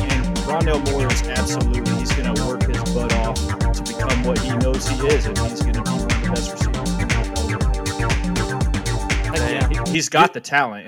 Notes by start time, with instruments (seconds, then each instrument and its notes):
Already playing: analog synth pad G3 D4 A#4, ambient pad D4 A#4 G5
0.00 sub bass G1
0.10 acid bass A#2, kick, clap, closed hi-hat, shaker
0.24 closed hi-hat, low conga, shaker
0.36 sub bass G1, snare, open hi-hat, shaker
0.49 acid bass G3, closed hi-hat, shaker
0.61 acid bass C3, kick, closed hi-hat, shaker
0.74 sub bass G1, snare, closed hi-hat, shaker
0.86 acid bass G2, open hi-hat, shaker
0.99 acid bass A#2, shaker
1.10 sub bass G1, kick, clap, closed hi-hat, shaker
1.24 closed hi-hat, shaker
1.36 sub bass D2, acid bass G3, open hi-hat, shaker
1.49 acid bass C3, closed hi-hat, shaker
1.61 sub bass G1, kick, closed hi-hat, shaker
1.74 acid bass G2, closed hi-hat, shaker
1.86 acid bass A#2, open hi-hat, low conga, shaker
1.99 sub bass G1, closed hi-hat, shaker
2.10 kick, clap, closed hi-hat, shaker
2.24 acid bass G3, closed hi-hat, low conga, shaker
2.36 sub bass G1, acid bass C3, open hi-hat, shaker
2.49 closed hi-hat, shaker
2.61 acid bass G2, kick, closed hi-hat, shaker
2.74 sub bass G1, acid bass A#2, snare, closed hi-hat, shaker
2.86 open hi-hat, low conga, shaker
2.99 shaker
3.10 sub bass G1, acid bass G3, kick, clap, closed hi-hat, shaker
3.24 acid bass C3, closed hi-hat, shaker
3.36 sub bass D2, open hi-hat, shaker
3.49 acid bass G2, closed hi-hat, shaker
3.61 sub bass G1, acid bass A#2, analog synth pad G4, kick, closed hi-hat, shaker
3.74 closed hi-hat, shaker
3.86 open hi-hat, shaker
3.99 sub bass G1, acid bass A2, shaker
4.10 acid bass C3, kick, clap, closed hi-hat, shaker
4.21 ambient pad A5, closed hi-hat, low conga, shaker
4.36 sub bass G1, acid bass G2, snare, open hi-hat, shaker
4.49 acid bass A#2, closed hi-hat, shaker
4.61 kick, closed hi-hat, shaker
4.74 sub bass G1, snare, closed hi-hat, shaker
4.86 acid bass A2, open hi-hat, shaker
4.99 acid bass C3, shaker
5.10 sub bass G1, kick, clap, closed hi-hat, shaker
5.24 acid bass G2, closed hi-hat, shaker
5.36 sub bass D2, acid bass A#2, open hi-hat, shaker
5.49 closed hi-hat, shaker
5.61 sub bass G1, kick, closed hi-hat, shaker
5.74 acid bass A2, closed hi-hat, shaker
5.86 acid bass C3, open hi-hat, low conga, shaker
5.99 sub bass G1, closed hi-hat, shaker
6.10 acid bass G2, kick, clap, closed hi-hat, shaker
6.24 acid bass A#2, closed hi-hat, low conga, shaker
6.36 sub bass G1, open hi-hat, shaker
6.49 closed hi-hat, shaker
6.61 acid bass A2, kick, closed hi-hat, shaker
6.74 sub bass G1, acid bass C3, snare, closed hi-hat, shaker
6.86 open hi-hat, low conga, shaker
6.99 acid bass G2, shaker
7.10 sub bass G1, acid bass A#2, kick, clap, closed hi-hat, shaker
7.24 closed hi-hat, shaker
7.36 sub bass D2, open hi-hat, shaker
7.49 acid bass A2, closed hi-hat, shaker
7.61 sub bass G1, acid bass C3, kick, closed hi-hat, shaker
7.74 closed hi-hat, shaker
7.86 acid bass G2, open hi-hat, shaker
7.99 sub bass G1, acid bass A#2, shaker
8.10 kick, clap, closed hi-hat, shaker
8.24 closed hi-hat, low conga, shaker
8.36 sub bass G1, acid bass A2, snare, open hi-hat, shaker
8.49 acid bass C3, closed hi-hat, shaker
8.61 kick, closed hi-hat, shaker
8.74 sub bass G1, acid bass G2, snare, closed hi-hat, shaker
8.86 acid bass A#2, open hi-hat, shaker
8.99 shaker
9.11 sub bass G1, kick, clap, closed hi-hat, shaker
9.24 acid bass A2, closed hi-hat, shaker
9.36 sub bass D2, acid bass C3, open hi-hat, shaker
9.49 closed hi-hat, shaker
9.61 sub bass G1, acid bass G2, kick, closed hi-hat, shaker
9.74 acid bass A#2, closed hi-hat, shaker
9.86 open hi-hat, low conga, shaker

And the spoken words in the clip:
And Rondale Moore is absolutely, he's going to work his butt off to become what he knows he is. And he's going to be one of the best receivers in the NFL one day. Heck Dang. yeah. He- He's got the talent.